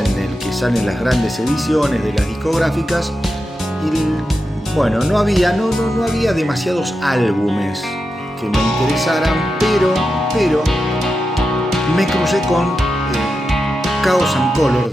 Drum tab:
CC |------|------|------|------|
RD |------|------|------|------|
HH |xxxxxx|xxxxxx|xxxxxx|------|
SD |---o--|---o--|---o--|------|
BD |o--o--|o--o--|o--o--|------|

CC |x-----|------|------|
RD |-xxxxx|xxxxxx|xxxxxx|
HH |------|------|------|
SD |---o--|---o--|---o--|
BD |o-o---|o-o---|o-o---|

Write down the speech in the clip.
en el que salen las grandes ediciones de las discográficas, y bueno, no había, no, no, no había demasiados álbumes que me interesaran, pero, pero, me crucé con eh, Chaos and Color